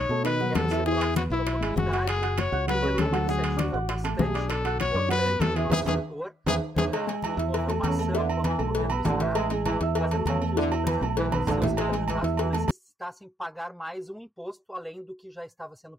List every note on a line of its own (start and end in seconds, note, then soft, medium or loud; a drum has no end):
0.00 0.23 C#5 medium
0.09 0.52 B2 medium
0.09 0.23 A3 medium
0.09 0.23 A4 medium
0.09 0.23 A5 medium
0.09 high conga soft
0.24 0.37 D#3 medium
0.24 0.37 D#4 medium
0.24 0.57 B4 loud
0.24 0.37 D#5 medium
0.24 high bongo medium
0.24 high conga soft
0.24 high timbale medium
0.40 0.65 F#3 medium
0.40 0.65 F#4 medium
0.40 0.65 F#5 medium
0.40 high bongo soft
0.40 high conga soft
0.55 1.26 E2 medium
0.55 0.85 A4 medium
0.55 high bongo soft
0.55 low bongo medium
0.55 high conga medium
0.55 high timbale medium
0.55 low timbale medium
0.70 0.83 E3 medium
0.70 0.83 E4 medium
0.70 0.83 E5 medium
0.70 high bongo soft
0.70 high conga soft
0.70 high timbale medium
0.86 1.11 E3 medium
0.86 1.11 E4 medium
0.86 1.14 G#4 loud
0.86 high bongo medium
0.86 high conga soft
1.01 high bongo soft
1.01 high conga soft
1.01 high timbale medium
1.15 1.28 B3 medium
1.15 1.23 F#4 medium
1.15 1.28 B4 medium
1.15 1.28 B5 medium
1.15 high bongo medium
1.15 high conga medium
1.15 high timbale medium
1.30 1.59 B1 medium
1.30 1.56 E4 medium
1.30 1.74 E4 medium
1.30 1.57 E5 medium
1.30 1.57 E6 medium
1.30 high conga soft
1.46 high bongo medium
1.46 high conga soft
1.46 high timbale medium
1.60 1.75 G#1 medium
1.60 1.86 G#3 medium
1.60 1.87 G#4 medium
1.60 1.87 G#5 medium
1.60 high bongo soft
1.60 high conga soft
1.60 high timbale medium
1.76 2.47 F#1 medium
1.76 2.05 F#4 medium
1.76 high bongo soft
1.76 low bongo medium
1.76 high conga medium
1.92 2.17 F#4 medium
1.92 2.18 F#5 medium
1.92 2.17 F#6 medium
1.92 high bongo soft
1.92 high conga soft
1.92 high timbale medium
2.08 2.41 G#4 loud
2.08 high bongo medium
2.08 high conga soft
2.08 high timbale loud
2.22 2.47 F#4 medium
2.22 2.47 F#5 medium
2.22 2.47 F#6 medium
2.22 high bongo soft
2.22 high conga soft
2.22 high timbale medium
2.38 2.68 C#5 medium
2.38 high bongo medium
2.38 high conga medium
2.38 high timbale loud
2.52 2.95 C#2 medium
2.52 2.65 F#4 medium
2.52 2.65 F#5 medium
2.52 2.65 F#6 medium
2.52 high conga soft
2.67 2.80 F#3 medium
2.67 2.80 F#4 medium
2.67 2.97 B4 loud
2.67 2.80 F#5 medium
2.67 high bongo medium
2.67 high conga soft
2.67 high timbale medium
2.82 3.08 C#4 medium
2.82 3.08 C#5 medium
2.82 3.08 C#6 medium
2.82 high bongo soft
2.82 high conga soft
2.98 3.69 D2 medium
2.98 3.27 A4 medium
2.98 high bongo soft
2.98 low bongo medium
2.98 high conga medium
2.98 high timbale loud
3.12 3.25 F#3 medium
3.12 3.25 F#4 medium
3.12 3.25 F#5 medium
3.12 high bongo soft
3.12 high conga soft
3.12 high timbale medium
3.27 3.53 F#3 medium
3.27 3.53 F#4 medium
3.27 3.57 G#4 medium
3.27 3.53 F#5 medium
3.27 high bongo medium
3.27 high conga soft
3.44 high bongo soft
3.44 high conga soft
3.44 high timbale medium
3.56 3.70 D4 medium
3.56 3.74 F#4 medium
3.56 3.70 D5 medium
3.56 3.70 D6 medium
3.56 high bongo medium
3.56 high conga medium
3.56 high timbale medium
3.73 4.16 A1 medium
3.73 3.99 F#4 medium
3.73 3.98 F#5 medium
3.73 3.99 F#6 medium
3.73 high conga soft
3.89 high bongo medium
3.89 high conga soft
3.89 high timbale medium
4.04 4.29 A3 medium
4.04 4.29 A4 medium
4.04 4.29 A5 medium
4.04 high bongo soft
4.04 high conga soft
4.04 high timbale medium
4.19 4.90 B1 medium
4.19 4.50 G#4 medium
4.19 high bongo soft
4.19 low bongo medium
4.19 high conga medium
4.19 low timbale medium
4.34 4.60 D4 medium
4.34 4.60 D5 medium
4.34 4.60 D6 medium
4.34 high bongo soft
4.34 high conga soft
4.34 high timbale medium
4.49 4.80 A4 loud
4.49 high bongo medium
4.49 high conga soft
4.49 high timbale medium
4.65 4.90 F#4 medium
4.65 4.90 F#5 medium
4.65 4.90 F#6 medium
4.65 high bongo soft
4.65 high conga soft
4.65 high timbale medium
4.80 5.09 C#5 loud
4.80 high bongo medium
4.80 high conga medium
4.80 high timbale loud
4.94 5.37 F#2 medium
4.94 5.07 D4 medium
4.94 5.08 D5 medium
4.94 5.08 D6 medium
4.94 high conga soft
5.08 5.22 F#3 medium
5.08 5.22 F#4 medium
5.08 5.42 B4 loud
5.08 5.22 F#5 medium
5.08 high bongo medium
5.08 high conga soft
5.08 high timbale medium
5.24 5.50 B3 medium
5.24 5.50 B4 medium
5.24 5.50 B5 medium
5.24 high bongo soft
5.24 high conga soft
5.40 5.69 E2 loud
5.40 5.57 A4 loud
5.40 high bongo soft
5.40 low bongo medium
5.40 high conga medium
5.40 high timbale medium
5.40 low timbale medium
5.55 5.68 E3 medium
5.55 5.68 E4 medium
5.55 5.71 G#4 medium
5.55 5.69 E5 medium
5.55 high bongo soft
5.55 high conga soft
5.55 high timbale medium
5.70 5.82 E2 loud
5.70 5.81 G#4 medium
5.70 5.80 G#4 loud
5.70 5.81 B4 medium
5.70 5.81 E5 medium
5.70 low bongo loud
5.70 high conga medium
5.70 high timbale loud
5.85 5.97 E2 loud
5.85 5.96 G#4 medium
5.85 5.94 G#4 loud
5.85 5.96 B4 loud
5.85 5.96 E5 loud
5.85 low bongo loud
5.85 high conga medium
5.85 high timbale medium
6.46 6.58 E2 medium
6.46 6.57 G#4 medium
6.46 6.55 G#4 loud
6.46 6.57 B4 medium
6.46 6.57 E5 medium
6.46 low bongo loud
6.46 high conga loud
6.46 high timbale loud
6.76 6.88 E2 loud
6.76 6.87 G#4 medium
6.76 6.85 G#4 medium
6.76 6.87 B4 medium
6.76 6.87 E5 medium
6.76 low bongo loud
6.76 high conga medium
6.76 high timbale loud
6.92 7.08 G#3 loud
6.92 cowbell loud
6.92 high conga soft
6.92 low agogo loud
7.07 7.32 G#3 medium
7.07 7.32 G#4 medium
7.07 7.33 G#5 medium
7.07 cowbell medium
7.07 high conga soft
7.07 low agogo medium
7.22 7.39 E3 medium
7.22 cowbell medium
7.22 high conga medium
7.22 low agogo loud
7.37 7.80 E2 medium
7.37 7.63 E4 medium
7.37 7.62 E5 medium
7.37 7.63 E6 medium
7.37 cowbell medium
7.37 high conga soft
7.53 7.70 E3 medium
7.53 cowbell loud
7.53 high conga soft
7.53 low agogo medium
7.67 7.93 A3 medium
7.67 7.93 A4 medium
7.67 7.93 A5 medium
7.67 cowbell medium
7.67 high conga soft
7.67 low agogo medium
7.83 8.54 E2 medium
7.83 8.01 C#3 medium
7.83 cowbell medium
7.83 high conga medium
7.83 low agogo loud
7.99 8.12 A3 medium
7.99 8.11 A4 medium
7.99 8.12 A5 medium
7.99 high conga soft
7.99 low agogo medium
8.13 8.30 D3 medium
8.13 8.39 E3 medium
8.13 8.39 E4 medium
8.13 8.39 E5 medium
8.13 cowbell loud
8.13 high conga soft
8.29 high conga soft
8.29 low agogo loud
8.43 8.62 E3 medium
8.43 8.56 B3 medium
8.43 8.56 B4 medium
8.43 8.57 B5 medium
8.43 cowbell medium
8.43 high conga loud
8.43 low agogo medium
8.58 9.02 B1 medium
8.58 8.84 A3 medium
8.58 8.84 A4 medium
8.58 8.84 A5 medium
8.58 high conga soft
8.58 low agogo medium
8.75 8.91 E3 medium
8.75 cowbell loud
8.75 high conga soft
8.90 9.02 B3 medium
8.90 9.03 B4 medium
8.90 9.03 B5 medium
8.90 high conga soft
8.90 low agogo loud
9.05 9.76 A1 loud
9.05 9.21 D3 medium
9.05 9.18 A3 medium
9.05 9.18 A4 medium
9.05 9.18 A5 medium
9.05 cowbell medium
9.05 high conga medium
9.05 low timbale medium
9.05 low agogo medium
9.20 9.45 E3 medium
9.20 9.46 E4 medium
9.20 9.45 E5 medium
9.20 cowbell medium
9.20 high conga soft
9.35 9.51 G#3 medium
9.35 cowbell loud
9.35 high conga soft
9.35 low agogo loud
9.50 9.76 G#3 medium
9.50 9.76 G#4 medium
9.50 9.76 G#5 medium
9.50 cowbell medium
9.50 high conga soft
9.50 low agogo medium
9.65 9.81 E3 medium
9.65 cowbell medium
9.65 high conga medium
9.65 low agogo loud
9.81 10.23 E2 medium
9.81 10.06 E4 medium
9.81 10.06 E5 medium
9.81 10.07 E6 medium
9.81 cowbell medium
9.81 high conga soft
9.95 10.12 E3 medium
9.95 cowbell loud
9.95 high conga soft
9.95 low agogo medium
10.11 10.37 A3 medium
10.11 10.37 A4 medium
10.11 10.37 A5 medium
10.11 cowbell medium
10.11 high conga soft
10.11 low agogo medium
10.25 10.96 E2 medium
10.25 10.42 C#3 medium
10.25 cowbell medium
10.25 high conga medium
10.25 low agogo loud
10.41 10.54 A3 medium
10.41 10.54 A4 medium
10.41 10.54 A5 medium
10.41 high conga soft
10.41 low agogo medium
10.56 10.73 D3 medium
10.56 10.81 E3 medium
10.56 10.81 E4 medium
10.56 10.82 E5 medium
10.56 cowbell loud
10.56 high conga soft
10.72 high conga soft
10.72 low agogo loud
10.86 11.03 E3 medium
10.86 10.99 B3 medium
10.86 10.99 B4 medium
10.86 10.99 B5 medium
10.86 cowbell medium
10.86 high conga loud
10.86 low agogo medium
11.01 11.44 B1 medium
11.01 11.27 A3 medium
11.01 11.27 A4 medium
11.01 11.27 A5 medium
11.01 high conga soft
11.01 low agogo medium
11.17 11.33 E3 medium
11.17 cowbell loud
11.17 high conga soft
11.31 11.44 B3 medium
11.31 11.45 B4 medium
11.31 11.45 B5 medium
11.31 high conga medium
11.31 high timbale medium
11.31 low agogo loud
11.47 12.18 A1 medium
11.47 11.63 D3 medium
11.47 11.60 A3 medium
11.47 11.60 A4 medium
11.47 11.60 A5 medium
11.47 cowbell medium
11.47 low conga medium
11.47 high timbale medium
11.47 low agogo medium
11.62 11.87 E3 medium
11.62 11.87 E4 medium
11.62 11.87 E5 medium
11.62 cowbell medium
11.62 low conga medium
11.62 low timbale medium
11.77 11.94 G#3 loud
11.77 cowbell loud
11.77 high conga soft
11.77 low agogo loud
11.91 12.17 G#3 medium
11.91 12.17 G#4 medium
11.91 12.17 G#5 medium
11.91 cowbell medium
11.91 high conga soft
11.91 low agogo medium
12.08 12.25 E3 medium
12.08 cowbell medium
12.08 high conga medium
12.08 low agogo loud
12.22 12.65 E2 medium
12.22 12.48 E4 medium
12.22 12.48 E5 medium
12.22 12.48 E6 medium
12.22 cowbell medium
12.22 high conga soft
12.37 12.55 E3 medium
12.37 cowbell loud
12.37 high conga soft
12.37 low agogo medium
12.52 12.71 A3 medium
12.52 12.71 A4 medium
12.52 12.71 A5 medium
12.52 cowbell medium
12.52 high conga soft
12.52 low agogo medium